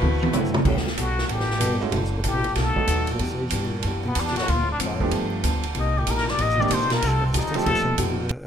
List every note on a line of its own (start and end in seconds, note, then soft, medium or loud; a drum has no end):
0.00 0.33 D2 medium
0.00 0.23 D3 medium
0.00 0.54 A3 medium
0.00 0.24 C4 medium
0.00 0.54 E4 medium
0.00 0.54 F#4 medium
0.00 0.24 F#4 medium
0.00 0.54 B4 medium
0.00 high tom soft
0.04 0.24 B4 medium
0.23 high tom medium
0.33 0.64 F#2 medium
0.33 0.56 D3 medium
0.33 0.52 F#3 medium
0.33 0.52 A3 medium
0.33 0.52 B3 medium
0.33 0.52 C4 medium
0.33 0.56 C4 medium
0.33 0.52 E4 medium
0.33 0.56 F#4 medium
0.33 0.56 B4 medium
0.33 hi-hat pedal medium
0.33 mid tom medium
0.54 mid tom loud
0.65 0.96 D2 medium
0.65 0.84 G3 medium
0.65 0.87 G3 soft
0.65 0.84 A3 soft
0.65 0.84 B3 soft
0.65 0.87 B3 medium
0.65 0.84 D4 soft
0.65 0.84 F#4 medium
0.65 0.88 F#4 medium
0.65 0.88 A4 medium
0.65 kick medium
0.65 crash medium
0.77 snare soft
0.87 snare soft
0.97 1.28 B1 medium
0.97 1.19 G3 medium
0.97 1.20 B3 medium
0.97 1.20 F#4 medium
0.97 1.34 F#4 medium
0.97 1.20 A4 medium
0.97 kick soft
0.97 hi-hat pedal medium
0.97 ride medium
1.18 snare soft
1.29 1.60 A1 medium
1.29 1.51 G3 soft
1.29 1.51 B3 soft
1.29 1.52 F#4 medium
1.29 1.83 G4 medium
1.29 1.52 A4 medium
1.29 kick soft
1.29 ride medium
1.40 snare soft
1.51 snare soft
1.60 1.92 G1 medium
1.60 1.82 G3 medium
1.60 1.83 B3 medium
1.60 1.83 F#4 medium
1.60 1.83 A4 medium
1.60 kick soft
1.60 hi-hat pedal medium
1.60 ride medium
1.81 1.92 G#3 medium
1.81 1.92 A3 medium
1.81 1.92 C#4 medium
1.81 1.92 E4 medium
1.81 1.92 F#4 medium
1.92 2.24 F#1 medium
1.92 2.14 F#3 soft
1.92 2.14 C#4 medium
1.92 2.15 E4 medium
1.92 2.15 A4 medium
1.92 kick soft
1.92 ride medium
2.24 2.55 A1 medium
2.24 2.46 F#3 medium
2.24 2.47 C#4 medium
2.24 2.47 E4 medium
2.24 2.61 G4 medium
2.24 2.47 A4 medium
2.24 kick soft
2.24 hi-hat pedal medium
2.24 ride medium
2.44 ride soft
2.56 2.75 B1 medium
2.56 2.78 B2 medium
2.56 2.78 A3 medium
2.56 2.79 D#4 medium
2.56 2.79 F#4 medium
2.56 kick soft
2.56 snare soft
2.56 ride medium
2.60 3.10 A4 medium
2.76 3.18 F#3 medium
2.76 3.18 A3 medium
2.76 3.18 B3 medium
2.76 3.18 D#4 medium
2.76 3.18 F#4 medium
2.76 kick medium
2.87 3.19 D#2 medium
2.87 3.10 B2 medium
2.87 3.10 A3 medium
2.87 3.10 D#4 medium
2.87 3.11 F#4 medium
2.87 kick soft
2.87 hi-hat pedal medium
2.87 ride medium
3.07 ride soft
3.19 3.51 E2 medium
3.19 3.41 E3 medium
3.19 3.42 B3 medium
3.19 3.42 D4 medium
3.19 3.43 G4 medium
3.19 kick soft
3.19 ride medium
3.50 3.83 G2 medium
3.50 3.73 E3 medium
3.50 3.74 B3 medium
3.50 3.74 D4 medium
3.50 3.74 G4 medium
3.50 kick soft
3.50 hi-hat pedal medium
3.50 ride medium
3.83 4.15 F#2 medium
3.83 4.06 E3 medium
3.83 4.06 B3 medium
3.83 4.07 D4 medium
3.83 kick soft
3.83 ride medium
3.88 4.07 G4 medium
4.07 4.21 B3 medium
4.15 4.47 E2 medium
4.15 4.38 E3 medium
4.15 4.38 B3 medium
4.15 4.38 D4 medium
4.15 4.39 G4 medium
4.15 kick soft
4.15 hi-hat pedal medium
4.15 ride medium
4.20 4.36 D4 medium
4.27 snare soft
4.36 4.51 F#4 loud
4.36 snare soft
4.36 ride medium
4.48 4.79 D2 medium
4.48 4.69 D3 soft
4.48 4.70 G#3 soft
4.48 4.70 C4 soft
4.48 4.69 F4 loud
4.48 4.70 F4 soft
4.48 kick soft
4.48 ride medium
4.71 4.77 D4 loud
4.79 5.11 F2 medium
4.79 5.01 D3 medium
4.79 5.01 G#3 medium
4.79 5.01 C4 medium
4.79 5.02 F4 medium
4.79 kick soft
4.79 hi-hat pedal medium
4.79 ride medium
5.00 5.42 F3 medium
5.00 5.42 A3 medium
5.00 5.42 B3 medium
5.00 5.42 D4 medium
5.00 5.42 G4 medium
5.00 kick medium
5.09 5.32 G2 medium
5.09 5.43 G2 medium
5.09 5.33 F3 medium
5.09 5.33 B3 medium
5.09 5.34 D4 medium
5.09 kick soft
5.09 ride medium
5.43 5.74 D2 medium
5.43 5.65 G2 medium
5.43 5.65 F3 medium
5.43 5.65 B3 medium
5.43 5.65 D4 medium
5.43 kick soft
5.43 hi-hat pedal medium
5.43 ride medium
5.63 ride medium
5.75 6.06 C2 medium
5.75 5.97 C3 soft
5.75 5.97 A#3 soft
5.75 5.97 D#4 medium
5.75 5.98 G4 medium
5.75 kick soft
5.75 ride medium
5.80 6.00 D#5 medium
5.98 6.12 G4 medium
6.07 6.38 A#1 medium
6.07 6.28 C3 medium
6.07 6.29 A#3 medium
6.07 6.29 D#4 medium
6.07 6.29 G4 medium
6.07 6.31 A#4 medium
6.07 kick soft
6.07 hi-hat pedal medium
6.07 ride medium
6.18 snare soft
6.28 6.43 D5 loud
6.28 snare soft
6.39 6.70 A1 medium
6.39 6.60 C3 medium
6.39 6.61 A#3 medium
6.39 6.61 D#4 medium
6.39 6.62 G4 medium
6.39 6.62 D#5 loud
6.39 kick soft
6.39 ride medium
6.59 6.70 D#3 medium
6.59 6.70 A#3 medium
6.59 6.70 C4 medium
6.59 6.70 D4 medium
6.59 6.70 G4 medium
6.59 6.75 D5 loud
6.69 7.02 A#1 medium
6.69 6.91 C3 medium
6.69 6.92 A#3 medium
6.69 6.92 D#4 medium
6.69 6.92 G4 medium
6.69 kick soft
6.69 hi-hat pedal medium
6.69 ride medium
6.73 6.92 C5 medium
6.90 7.09 A#4 loud
6.90 snare soft
6.90 ride medium
7.02 7.34 C2 medium
7.02 7.24 F3 soft
7.02 7.24 A3 soft
7.02 7.24 D#4 medium
7.02 7.25 G4 medium
7.02 kick soft
7.02 ride medium
7.07 7.25 A4 medium
7.26 7.39 C4 medium
7.33 7.66 D2 medium
7.33 7.55 F3 medium
7.33 7.56 A3 medium
7.33 7.56 D#4 medium
7.33 7.56 G4 medium
7.33 kick soft
7.33 hi-hat pedal medium
7.33 ride medium
7.38 7.56 D#4 medium
7.54 7.96 F3 medium
7.54 7.96 A3 medium
7.54 7.96 C4 medium
7.54 7.97 D#4 medium
7.54 7.97 G4 medium
7.54 7.97 A4 loud
7.54 ride soft
7.66 7.97 D#2 medium
7.66 7.88 F3 soft
7.66 7.88 A3 medium
7.66 7.88 D#4 medium
7.66 7.89 G4 medium
7.66 kick soft
7.66 ride medium
7.98 8.29 F2 medium
7.98 8.20 F3 medium
7.98 8.20 A3 medium
7.98 8.20 D#4 medium
7.98 8.21 G4 medium
7.98 kick soft
7.98 hi-hat pedal medium
7.98 ride medium